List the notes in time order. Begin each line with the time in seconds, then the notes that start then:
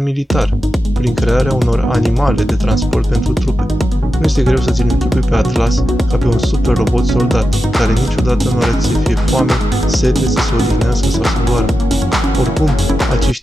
0.30 F#3, kick, closed hi-hat
0.41 D#3 G#3 B3 F#4, closed hi-hat
0.52 G#1 D#3 G#3 B3 F#4
0.63 G#1 D#4, closed hi-hat
0.74 D#3 F#3 G#3 B3 F#4, kick, closed hi-hat
0.85 G#3, closed hi-hat
0.96 G#1 D#3 G#3 B3 F#4, closed hi-hat
1.07 G#1 D#3 G#3 B3 D#4 F#4, closed hi-hat
1.18 D#3 F#3 G#3 B3 F#4, kick, closed hi-hat
1.29 G#3, closed hi-hat
1.40 G#1 D#3 G#3 B3 F#4, closed hi-hat
1.51 G#1 D#4, closed hi-hat
1.62 D#3 F#3 G#3 B3 F#4, kick, closed hi-hat
1.73 G#3, closed hi-hat
1.83 G#1 D#3 G#3 B3 F#4
1.94 G#1 D#4, closed hi-hat
2.05 D#3 F#3 G#3 B3 F#4, kick, closed hi-hat
2.16 D#3 G#3 B3 F#4, closed hi-hat
2.27 G#1 D#3 G#3 B3 F#4
2.38 G#1 D#4, closed hi-hat
2.49 D#3 F#3 G#3 B3 F#4, kick, closed hi-hat
2.60 G#3, closed hi-hat
2.71 G#1 D#3 G#3 B3 F#4, closed hi-hat
2.82 G#1 D#3 G#3 B3 D#4 F#4, closed hi-hat
2.93 D#3 F#3 G#3 B3 F#4, kick, closed hi-hat
3.04 G#3, closed hi-hat
3.15 G#1 D#3 G#3 B3 F#4, closed hi-hat
3.26 G#1 D#4, closed hi-hat
3.37 D#3 F#3 G#3 B3 F#4, kick, closed hi-hat
3.48 G#3, closed hi-hat
3.59 G#1 D#3 G#3 B3 F#4
3.70 G#1 D#4, closed hi-hat
3.81 C#3 F#3 B3 F#4, kick, closed hi-hat
3.92 C#3 F#3 B3 F#4, closed hi-hat
4.02 B1 C#3 F#3 B3 C#4 F#4
4.13 B1 F#4, closed hi-hat
4.24 C#3 F#3 B3 F#4, kick, closed hi-hat
4.35 B3, closed hi-hat
4.46 B1 C#3 F#3 B3 C#4 F#4, closed hi-hat
4.57 B1 C#3 F#3 B3 F#4, closed hi-hat
4.68 C#3 F#3 B3 F#4, kick, closed hi-hat
4.79 B3, closed hi-hat
4.90 B1 C#3 F#3 B3 C#4 F#4, closed hi-hat
5.01 B1 F#4, closed hi-hat
5.12 C#3 F#3 B3 F#4, kick, closed hi-hat
5.23 B3, closed hi-hat
5.34 B1 C#3 F#3 B3 C#4 F#4
5.45 B1 F#4, closed hi-hat
5.56 C#3 F#3 B3 E4, kick, closed hi-hat
5.67 C#3 F#3 B3 E4, closed hi-hat
5.78 B1 C#3 F#3 B3 C#4 E4
5.89 B1 F#4, closed hi-hat
5.99 C#3 F#3 B3 E4, kick, closed hi-hat
6.10 B3, closed hi-hat
6.21 B1 C#3 F#3 B3 C#4 E4, closed hi-hat
6.32 B1 C#3 F#3 B3 E4 F#4, closed hi-hat
6.43 C#3 F#3 B3 E4, kick, closed hi-hat
6.54 B3, closed hi-hat
6.65 B1 C#3 F#3 B3 C#4 E4, closed hi-hat
6.76 B1 F#4, closed hi-hat
6.87 C#3 F#3 B3 E4, kick, closed hi-hat
6.98 B3, closed hi-hat
7.09 B1 C#3 F#3 B3 C#4 E4, closed hi-hat
7.20 B1 F#4, closed hi-hat
7.31 D#3 F#3 G#3 B3 F#4, kick, closed hi-hat
7.42 D#3 G#3 B3 F#4, closed hi-hat
7.53 G#1 D#3 G#3 B3 F#4, open hi-hat
7.64 G#1 D#4, closed hi-hat
7.75 D#3 F#3 G#3 B3 F#4, kick, clap, closed hi-hat
7.86 G#3, closed hi-hat
7.97 G#1 D#3 G#3 B3 F#4, open hi-hat
8.07 G#1 D#3 G#3 B3 D#4 F#4, closed hi-hat
8.18 D#3 F#3 G#3 B3 F#4, kick, closed hi-hat
8.29 G#3, closed hi-hat
8.40 G#1 D#3 G#3 B3 F#4, open hi-hat, high conga
8.51 G#1 B3, closed hi-hat
8.62 D#3 F#3 G#3 B3 F#4, kick, clap, closed hi-hat
8.73 G#3, closed hi-hat, high conga
8.84 G#1 D#3 G#3 B3 F#4, open hi-hat
8.95 G#1 D#4, closed hi-hat
9.06 D#3 F#3 G#3 B3 F#4, kick, closed hi-hat
9.17 D#3 G#3 B3 F#4, clap, closed hi-hat
9.28 G#1 D#3 G#3 B3 F#4, open hi-hat
9.39 G#1 D#4, closed hi-hat, high conga
9.50 D#3 F#3 G#3 B3 F#4, kick, clap, closed hi-hat
9.61 G#3, closed hi-hat
9.72 G#1 D#3 G#3 B3 F#4, open hi-hat
9.83 G#1 D#3 G#3 B3 D#4 F#4, closed hi-hat
9.94 D#3 F#3 G#3 B3 F#4, kick, closed hi-hat
10.05 G#3, closed hi-hat
10.16 G#1 D#3 G#3 B3 F#4, open hi-hat, high conga
10.27 G#1 B3, closed hi-hat
10.38 D#3 F#3 G#3 B3 F#4, kick, clap, closed hi-hat
10.48 G#3, closed hi-hat
10.59 G#1 D#3 G#3 B3 F#4, open hi-hat, high conga
10.70 G#1 D#4, closed hi-hat
10.81 E3 F#3 A#3 C#4 F#4, kick, closed hi-hat
10.92 E3 A#3 C#4 F#4, closed hi-hat
11.03 F#1 E3 A#3 C#4 F#4, open hi-hat
11.14 F#1 E4, closed hi-hat
11.25 E3 F#3 A#3 C#4 F#4, kick, clap, closed hi-hat
11.36 A#3, closed hi-hat
11.47 F#1 E3 A#3 C#4 F#4, open hi-hat
11.58 F#1 E3 A#3 C#4 E4 F#4, closed hi-hat
11.69 E3 F#3 A#3 C#4 F#4, kick, closed hi-hat
11.80 A#3, closed hi-hat
11.91 F#1 E3 A#3 C#4 F#4, open hi-hat, high conga
12.02 F#1 C#4, closed hi-hat
12.13 E3 F#3 A#3 C#4 F#4, kick, clap, closed hi-hat
12.24 A#3, closed hi-hat, high conga
12.35 F#1 E3 A#3 C#4 F#4, open hi-hat
12.45 F#1 E4, closed hi-hat
12.57 E3 F#3 A#3 C#4 G#4, kick, closed hi-hat
12.67 E3 A#3 C#4 G#4, clap, closed hi-hat
12.78 F#1 E3 A#3 C#4 G#4, open hi-hat
12.89 F#1 E4, closed hi-hat, high conga
13.00 E3 F#3 A#3 C#4 G#4, kick, clap, closed hi-hat
13.11 A#3, closed hi-hat
13.22 F#1 E3 A#3 C#4 G#4, open hi-hat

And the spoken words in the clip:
militar, prin crearea unor animale de transport pentru trupe. Nu este greu să ți-l închipui pe Atlas ca pe un super robot soldat, care niciodată nu are să fie foame, sete, să se odihnească sau să doarmă. Oricum, acești